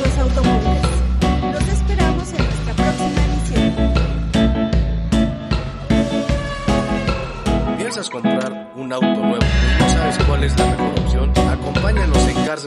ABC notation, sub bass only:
X:1
M:4/4
L:1/16
Q:1/4=77
K:Bdor
V:1 name="Sub bass" clef=bass
B,,,3 C,, B,,,2 C,, z B,,,2 A,,, z G,,,2 z2 | A,,,3 B,,, A,,,2 B,,, z A,,,2 G,,, z F,,,2 z2 | E,,,3 F,,, E,,,2 A,,, z8 z | B,,,2 B,,, z C,,3 z B,,,2 D,, z B,,,3 z |]